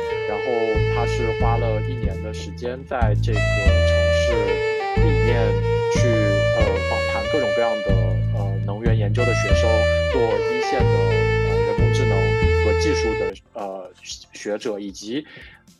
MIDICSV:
0, 0, Header, 1, 3, 480
1, 0, Start_track
1, 0, Tempo, 649351
1, 67, Time_signature, 9, 3, 24, 8
1, 9829, End_track
2, 0, Start_track
2, 0, Title_t, "Violin"
2, 0, Program_c, 0, 40
2, 0, Note_on_c, 0, 70, 72
2, 72, Note_on_c, 0, 69, 71
2, 83, Note_off_c, 0, 70, 0
2, 1752, Note_off_c, 0, 69, 0
2, 2466, Note_on_c, 0, 76, 84
2, 2724, Note_on_c, 0, 74, 98
2, 2735, Note_off_c, 0, 76, 0
2, 3200, Note_on_c, 0, 70, 87
2, 3211, Note_off_c, 0, 74, 0
2, 3313, Note_on_c, 0, 69, 85
2, 3324, Note_off_c, 0, 70, 0
2, 3546, Note_on_c, 0, 67, 75
2, 3557, Note_off_c, 0, 69, 0
2, 3661, Note_on_c, 0, 69, 83
2, 3672, Note_off_c, 0, 67, 0
2, 3713, Note_on_c, 0, 70, 67
2, 3724, Note_off_c, 0, 69, 0
2, 3761, Note_on_c, 0, 69, 83
2, 3772, Note_off_c, 0, 70, 0
2, 3907, Note_on_c, 0, 70, 82
2, 3918, Note_off_c, 0, 69, 0
2, 4149, Note_off_c, 0, 70, 0
2, 4152, Note_on_c, 0, 70, 82
2, 4413, Note_on_c, 0, 74, 93
2, 4424, Note_off_c, 0, 70, 0
2, 4885, Note_on_c, 0, 73, 84
2, 4896, Note_off_c, 0, 74, 0
2, 4930, Note_on_c, 0, 70, 74
2, 4941, Note_off_c, 0, 73, 0
2, 4998, Note_on_c, 0, 73, 88
2, 5009, Note_off_c, 0, 70, 0
2, 5358, Note_on_c, 0, 74, 75
2, 5369, Note_off_c, 0, 73, 0
2, 5893, Note_off_c, 0, 74, 0
2, 6788, Note_on_c, 0, 76, 92
2, 7010, Note_on_c, 0, 74, 99
2, 7021, Note_off_c, 0, 76, 0
2, 7490, Note_on_c, 0, 70, 84
2, 7501, Note_off_c, 0, 74, 0
2, 7618, Note_on_c, 0, 69, 86
2, 7629, Note_off_c, 0, 70, 0
2, 7853, Note_on_c, 0, 67, 78
2, 7864, Note_off_c, 0, 69, 0
2, 7988, Note_on_c, 0, 70, 88
2, 7999, Note_off_c, 0, 67, 0
2, 8208, Note_on_c, 0, 69, 82
2, 8219, Note_off_c, 0, 70, 0
2, 8470, Note_on_c, 0, 70, 83
2, 8481, Note_off_c, 0, 69, 0
2, 8703, Note_on_c, 0, 69, 81
2, 8714, Note_off_c, 0, 70, 0
2, 9829, Note_off_c, 0, 69, 0
2, 9829, End_track
3, 0, Start_track
3, 0, Title_t, "Upright bass"
3, 0, Program_c, 1, 32
3, 0, Note_on_c, 1, 40, 72
3, 74, Note_off_c, 1, 40, 0
3, 74, Note_on_c, 1, 33, 81
3, 461, Note_off_c, 1, 33, 0
3, 552, Note_on_c, 1, 33, 72
3, 940, Note_off_c, 1, 33, 0
3, 1035, Note_on_c, 1, 33, 77
3, 1422, Note_off_c, 1, 33, 0
3, 1502, Note_on_c, 1, 40, 72
3, 2089, Note_off_c, 1, 40, 0
3, 2228, Note_on_c, 1, 33, 90
3, 2618, Note_off_c, 1, 33, 0
3, 2704, Note_on_c, 1, 40, 88
3, 3190, Note_off_c, 1, 40, 0
3, 3190, Note_on_c, 1, 33, 83
3, 3385, Note_off_c, 1, 33, 0
3, 3671, Note_on_c, 1, 33, 89
3, 4254, Note_off_c, 1, 33, 0
3, 4401, Note_on_c, 1, 33, 93
3, 4785, Note_off_c, 1, 33, 0
3, 4878, Note_on_c, 1, 40, 86
3, 5359, Note_off_c, 1, 40, 0
3, 5359, Note_on_c, 1, 33, 87
3, 5549, Note_off_c, 1, 33, 0
3, 5833, Note_on_c, 1, 33, 89
3, 6414, Note_off_c, 1, 33, 0
3, 6548, Note_on_c, 1, 33, 96
3, 6937, Note_off_c, 1, 33, 0
3, 7028, Note_on_c, 1, 40, 89
3, 7506, Note_off_c, 1, 40, 0
3, 7506, Note_on_c, 1, 33, 90
3, 7701, Note_off_c, 1, 33, 0
3, 7981, Note_on_c, 1, 33, 88
3, 8567, Note_off_c, 1, 33, 0
3, 8709, Note_on_c, 1, 33, 88
3, 9097, Note_off_c, 1, 33, 0
3, 9183, Note_on_c, 1, 40, 91
3, 9667, Note_off_c, 1, 40, 0
3, 9667, Note_on_c, 1, 33, 85
3, 9829, Note_off_c, 1, 33, 0
3, 9829, End_track
0, 0, End_of_file